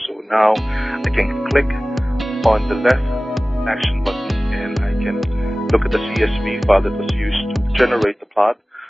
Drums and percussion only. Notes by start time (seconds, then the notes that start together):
0.58 kick
1.04 kick
1.51 kick
1.97 kick
2.44 kick
2.90 kick
3.37 kick
3.83 kick
4.30 kick
4.76 kick
5.23 kick
5.69 kick
6.16 kick
6.63 kick
7.09 kick
7.56 kick